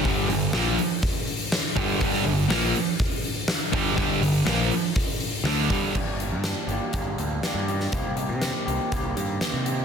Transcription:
<<
  \new Staff \with { instrumentName = "Clean electric guitar" } { \time 4/4 \key g \minor \tempo 4 = 122 r1 | r1 | r1 | <g, d g bes d' g'>8 <g bes d' g'>4 <g bes d' g'>8 <g, d g bes d' g'>8 <g bes d' g'>8 <g bes d' g'>8 <g bes d' g'>8 |
<c ees bes c' g'>8 <bes c' g'>4 <bes c' g'>8 <c ees bes c' g'>8 <bes c' g'>8 <ees bes c' g'>8 <bes c' g'>8 | }
  \new Staff \with { instrumentName = "Distorted electric guitar" } { \clef bass \time 4/4 \key g \minor <g, d g>8 <g, d>8 <bes, f bes>8 r2 <g, d g>8 | <g, d g>8 <g, d>8 <bes, f bes>8 r2 <g, d g>8 | <g, d g>8 <g, d>8 <bes, f bes>8 r4. <d a d'>8 <g, d g>8 | r1 |
r1 | }
  \new Staff \with { instrumentName = "Overdriven electric guitar" } { \clef bass \time 4/4 \key g \minor <g, d g>8 <g, d>8 <bes, f bes>8 r2 <g, d g>8 | <g, d g>8 <g, d>8 <bes, f bes>8 r2 <g, d g>8 | <g, d g>8 <g, d>8 <bes, f bes>8 r4. <d a d'>8 <g, d g>8 | r1 |
r1 | }
  \new Staff \with { instrumentName = "Picked electric bass" } { \clef bass \time 4/4 \key g \minor g,,8 g,,8 bes,,8 r2 g,,8 | g,,8 g,,8 bes,,8 r2 g,,8 | g,,8 g,,8 bes,,8 r4. d,8 g,,8 | g,,16 g,,8 g,8 r16 g,,16 r16 g,,8 d,8 r16 g,8. |
c,16 c,8 c8 r16 c,16 r16 c,8 g,8 r16 c8. | }
  \new DrumStaff \with { instrumentName = "Drums" } \drummode { \time 4/4 <hho bd>8 hho8 sn8 hho8 <hho bd>8 hho8 <hho sn>8 <hho bd>8 | <hho bd>16 sn16 hho8 <hho sn>8 hho8 <hho bd>8 hho8 <hho sn>8 bd8 | <hho bd>8 hho8 <hho sn>8 hho8 <hho bd>8 hho8 sn8 <hho bd>8 | <cymc bd>8 hh8 <hh sn>8 hh8 <hh bd>8 hh8 <hh sn>8 hh16 sn16 |
<hh bd>8 hh8 <hh sn>8 hh8 <hh bd>8 hh8 <hh sn>8 hh8 | }
>>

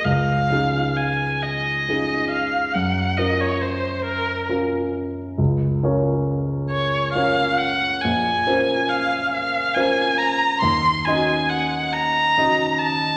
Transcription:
<<
  \new Staff \with { instrumentName = "Violin" } { \time 6/8 \key des \major \tempo 4. = 46 f''4 aes''8 ees''4 f''8 | ges''8 ees''16 des''16 c''8 bes'8 r4 | r4. des''8 f''8 ges''8 | aes''4 f''8 f''8 aes''8 bes''8 |
c'''8 aes''8 ges''8 bes''4 a''8 | }
  \new Staff \with { instrumentName = "Grand piano" } { \time 6/8 \key des \major des,8 <des' ees' f' aes'>4. <des' ees' f' aes'>4 | ges,8 <des' f' bes'>4. <des' f' bes'>4 | des,8 <des' f' bes' des''>4. <des' f' bes' des''>4 | bes,,8 <des' f' bes' c''>4. <des' f' bes' c''>4 |
ees,8 <des' ees' ges' ees''>4. <des' ees' ges' ees''>4 | }
>>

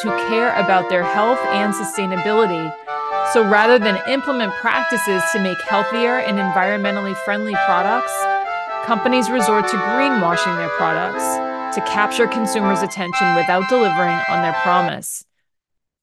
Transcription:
\new Staff \with { instrumentName = "Bandoneon" } { \time 4/4 \key a \minor \tempo 4 = 129 << { d''8 e''8 f''8 d''8 c''4. r8 | f''8 a''4 f''8 fis''8 g''4 a''8 | gis''8 f''8 e''8 gis''8 b''4. r8 | a''8 e''4 g''8 f''8 e''4 r8 |
g''8 e''4 g''8 f''8 e''4 r8 | fis''8 d''4 fis''8 e''8 d''8 e''16 c''16 b'16 a'16~ | a'2. d'''8 c'''8 | \key c \major e'''8. f'''16 e'''8. d'''16 c'''8. b''16 a''8. r16 | } \\ { <f' bes'>2 <e' g'>2 | a'8 f''4. <a' d''>8 d''4. | <b' e''>2 <e'' gis''>2 | <c'' e''>8 <a' c''>4. c''8 c''4. |
<d'' e''>8 g'4. a'8 <g' a'>4. | <a' d''>8 <fis' a'>4. <gis' b'>4.~ <gis' b'>16 <c' e'>16~ | <c' e'>2.~ <c' e'>8 r8 | <g'' c'''>4 <g'' c'''>4 <e'' g''>4 <c'' e''>4 | } >> }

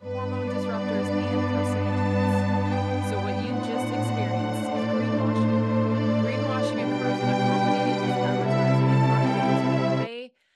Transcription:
<<
  \new Staff \with { instrumentName = "Violin section" } { \time 4/4 \key g \major \tempo 4 = 72 b'8 d''4. a''4 g''4 | fis''4. d''8 c''4 d''4 | g''4. fis''8 e''8 a''8 g''16 e''8. | }
  \new Staff \with { instrumentName = "Violin section" } { \time 4/4 \key g \major << { b'1 | c''1 | b'2 a'2 | } \\ { d'1 | d'1~ | d'2 e'2 | } >> }
  \new Staff \with { instrumentName = "Viola section" } { \time 4/4 \key g \major << { d'1 | d'1~ | d'2 c'2 | } \\ { b1~ | b4 a2. | g1 | } >> }
  \new Staff \with { instrumentName = "Cello section" } { \clef bass \time 4/4 \key g \major g,1 | a,1 | b,2 c2 | }
>>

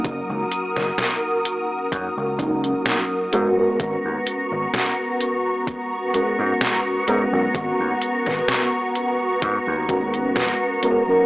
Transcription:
<<
  \new Staff \with { instrumentName = "String machine" } { \time 4/4 \key gis \minor \tempo 4 = 64 <fis' ais' dis'''>2.~ <fis' ais' dis'''>8 <b ais'' cis'''>8~ | <b ais'' cis'''>1~ | <b ais'' cis'''>1 | }
  \new Staff \with { instrumentName = "FM electric piano" } { \time 4/4 \key gis \minor <fis ais cis' dis' ais'>2~ <fis ais cis' dis' ais'>8 <fis ais cis' dis' ais'>4 <gis b cis' fis' ais'>16 <gis b cis' fis' ais'>16~ | <gis b cis' fis' ais'>2~ <gis b cis' fis' ais'>8 <gis b cis' fis' ais'>4 <gis b cis' fis' ais'>16 <gis b cis' fis' ais'>16~ | <gis b cis' fis' ais'>2~ <gis b cis' fis' ais'>8 <gis b cis' fis' ais'>4 <gis b cis' fis' ais'>16 <fis ais cis' dis' ais'>16 | }
  \new Staff \with { instrumentName = "Slap bass" } { \clef bass \time 4/4 \key gis \minor fis,,16 cis,16 r16 fis,,16 r4 fis,16 cis,8 r8. gis,16 r16 | gis,,16 dis,16 r16 gis,,16 r4. r16 gis,16 r8 gis,16 b,,16 | gis,,16 dis,16 r16 gis,,16 r4 gis,16 dis,8. eis,16 r8. | }
  \new DrumStaff \with { instrumentName = "Drums" } \drummode { \time 4/4 <hh bd>8 hh16 sn16 <hh sn>8 hh8 <hh bd>8 <hh bd>16 hh16 <hh sn>8 hh8 | <hh bd>8 hh8 <hh sn>8 hh8 <hh bd>8 hh8 <hh sn>8 hh8 | <hh bd>8 hh16 sn16 <hh sn>8 hh8 <hh bd>8 <hh bd>16 hh16 <hh sn>8 hh8 | }
>>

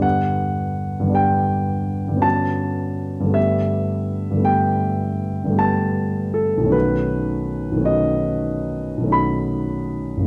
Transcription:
<<
  \new Staff \with { instrumentName = "Grand piano" } { \time 9/8 \key g \lydian \tempo 4. = 53 fis''4. g''4. a''4. | e''4. g''4. a''4 a'8 | b'4. dis''4. b''4. | }
  \new Staff \with { instrumentName = "Grand piano" } { \time 9/8 \key g \lydian <g, d b d' g'>4. <g, d b d' g'>4. <g, d b cis' fis'>4. | <g, d a b g'>4. <g, d a b g'>4. <g, d a b g'>4. | <b,, dis a cis' fis'>4. <b,, dis a cis' fis'>4. <b,, dis a cis' fis'>4. | }
>>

